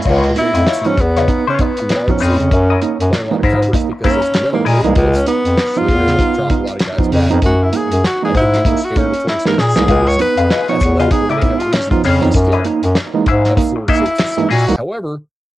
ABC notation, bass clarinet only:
X:1
M:4/4
L:1/16
Q:"Swing 16ths" 1/4=98
K:Gb
V:1 name="Bass clarinet" clef=bass
D,,2 z F,, z2 _F,,2 z6 =F,, F,, | G,,2 z G,, z2 A,,2 z6 B,, =C,, | D,,2 z F,, z2 _F,,2 z6 =F,, F,, | G,,2 z G,, z2 A,,2 z6 B,, =C,, |
D,,2 z F,, z2 _F,,2 z6 =F,, F,, | G,,2 z G,, z2 A,,2 z6 B,, =C,, |]